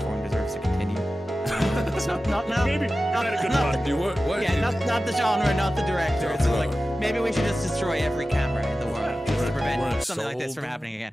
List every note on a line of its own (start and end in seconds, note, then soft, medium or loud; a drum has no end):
0.00 0.60 C#2 loud
0.00 2.52 A#3 medium
0.00 2.52 C#4 medium
0.00 2.52 E4 medium
0.00 2.52 F#4 medium
0.00 6.36 F#4 medium
0.00 0.23 G#4 medium
0.00 0.23 A#4 medium
0.00 6.36 C#5 medium
0.00 0.24 E5 medium
0.00 6.36 A#5 medium
0.00 ride medium
0.31 0.56 G#4 medium
0.31 0.56 A#4 medium
0.31 0.56 E5 medium
0.31 kick medium
0.31 ride medium
0.63 1.56 F#2 medium
0.63 0.87 G#4 medium
0.63 0.88 A#4 medium
0.63 0.88 F#5 medium
0.63 kick loud
0.63 ride medium
0.95 1.19 G#4 medium
0.95 1.19 A#4 medium
0.95 1.20 D#5 medium
0.95 ride medium
1.28 1.52 G#4 medium
1.28 1.52 A#4 medium
1.28 1.52 E5 medium
1.28 ride medium
1.59 2.52 C#2 medium
1.59 1.80 F#3 medium
1.59 1.79 C#4 medium
1.59 1.79 E4 medium
1.59 1.84 G#4 medium
1.59 1.79 A#4 medium
1.59 1.84 A#4 medium
1.59 1.84 E5 medium
1.59 1.92 E5 medium
1.59 snare loud
1.59 ride medium
1.91 2.16 G#4 medium
1.91 2.16 A#4 soft
1.91 2.24 C#5 medium
1.91 2.16 E5 medium
1.91 ride medium
2.24 2.48 G#4 medium
2.24 2.48 A#4 soft
2.24 2.48 E5 medium
2.24 kick medium
2.24 snare soft
2.24 ride medium
2.28 2.57 C#5 medium
2.56 3.48 F#2 loud
2.56 6.36 E3 medium
2.56 6.36 C#4 medium
2.56 6.36 F#4 medium
2.56 2.80 G#4 medium
2.56 6.36 A#4 medium
2.56 2.81 A#4 medium
2.56 2.81 E5 medium
2.56 2.88 E5 loud
2.56 kick loud
2.56 ride medium
2.89 3.12 G#4 medium
2.89 3.13 A#4 medium
2.89 3.13 E5 medium
2.89 3.20 F#5 loud
2.89 ride medium
3.21 3.44 G#4 medium
3.21 3.44 A#4 medium
3.21 3.45 E5 medium
3.21 3.83 F#5 loud
3.21 ride medium
3.51 4.44 C#2 medium
3.51 3.71 F#3 medium
3.51 3.71 C#4 medium
3.51 3.71 E4 medium
3.51 3.76 G#4 medium
3.51 3.71 A#4 medium
3.51 3.76 A#4 medium
3.51 3.76 E5 medium
3.51 snare loud
3.51 ride medium
3.85 4.08 G#4 medium
3.85 4.09 A#4 medium
3.85 4.09 C#5 medium
3.85 ride medium
4.16 4.40 G#4 medium
4.16 4.40 A#4 medium
4.16 4.40 E5 medium
4.16 kick medium
4.16 ride medium
4.48 5.40 F#2 medium
4.48 4.72 G#4 medium
4.48 4.72 A#4 medium
4.48 4.79 E5 loud
4.48 4.72 E5 medium
4.48 kick loud
4.48 ride medium
4.80 5.04 G#4 medium
4.80 5.04 A#4 medium
4.80 5.11 C#5 loud
4.80 5.04 E5 medium
4.80 ride medium
5.12 5.36 G#4 medium
5.12 5.36 A#4 soft
5.12 5.36 E5 medium
5.12 5.75 F#5 medium
5.12 ride medium
5.43 6.36 C#2 loud
5.43 5.63 F#3 medium
5.43 5.63 C#4 medium
5.43 5.63 E4 medium
5.43 5.68 G#4 medium
5.43 5.62 A#4 medium
5.43 5.68 A#4 medium
5.43 5.68 E5 medium
5.43 snare loud
5.43 ride medium
5.76 6.00 G#4 medium
5.76 6.00 A#4 medium
5.76 6.00 D#5 medium
5.76 6.08 G#5 medium
5.76 ride medium
6.08 6.32 G#4 medium
6.08 6.32 A#4 medium
6.08 6.32 E5 medium
6.08 7.33 F5 loud
6.08 kick medium
6.08 snare soft
6.08 ride medium
6.39 7.32 C#2 loud
6.39 6.58 C#3 medium
6.39 6.59 G#3 medium
6.39 6.59 B3 medium
6.39 6.70 B3 medium
6.39 6.72 D4 medium
6.39 6.59 F4 medium
6.39 6.64 F4 medium
6.39 10.04 F4 medium
6.39 6.72 F#4 medium
6.39 6.72 A4 medium
6.39 6.64 B4 medium
6.39 10.04 C#5 medium
6.39 6.64 D#5 medium
6.39 10.04 B5 medium
6.39 kick loud
6.39 ride medium
6.71 10.04 B3 medium
6.71 10.04 C#4 medium
6.71 10.04 F4 medium
6.71 6.96 F4 medium
6.71 10.04 G#4 medium
6.71 6.96 B4 medium
6.71 6.96 F5 medium
6.71 ride medium
7.04 7.28 F4 medium
7.04 7.28 B4 medium
7.04 7.28 D#5 medium
7.04 ride medium
7.34 8.28 G#1 loud
7.34 7.55 C#3 medium
7.34 7.55 G#3 medium
7.34 7.54 B3 medium
7.34 7.54 F4 medium
7.34 7.60 F4 medium
7.34 7.60 B4 medium
7.34 7.60 D#5 medium
7.34 snare loud
7.34 ride medium
7.68 7.92 F4 medium
7.68 7.92 B4 medium
7.68 7.92 C#5 medium
7.68 ride medium
7.99 8.24 F4 medium
7.99 8.25 B4 medium
7.99 8.25 D#5 medium
7.99 kick medium
7.99 ride medium
8.31 9.24 C#2 medium
8.31 8.56 F4 medium
8.31 8.56 B4 medium
8.31 8.56 D#5 medium
8.31 8.63 E5 loud
8.31 kick medium
8.31 ride medium
8.63 8.88 F4 medium
8.63 8.88 B4 medium
8.63 8.95 C#5 medium
8.63 8.88 D#5 medium
8.63 ride medium
8.95 9.20 F4 medium
8.95 9.20 B4 medium
8.95 9.58 E5 medium
8.95 9.20 F5 medium
8.95 ride medium
9.26 10.04 G#1 loud
9.26 9.47 C#3 medium
9.26 9.47 G#3 medium
9.26 9.46 B3 medium
9.26 9.46 F4 medium
9.26 9.52 F4 soft
9.26 9.51 B4 soft
9.26 9.52 D#5 medium
9.26 snare loud
9.26 ride medium
9.59 9.84 F4 medium
9.59 9.84 B4 medium
9.59 9.84 D#5 medium
9.59 9.92 G#5 medium
9.59 ride medium
9.91 10.04 F4 medium
9.91 10.04 B4 medium
9.91 10.04 C#5 loud
9.91 10.04 D#5 medium
9.91 kick medium
9.91 snare soft
9.91 ride medium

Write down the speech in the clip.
form deserves to continue. Um, not, not, not, Maybe you've not- had a good not run. the- You what? What? yeah, you- not not the genre, not the director. It's just like maybe we should just destroy every camera in the world just to prevent something like this from happening again.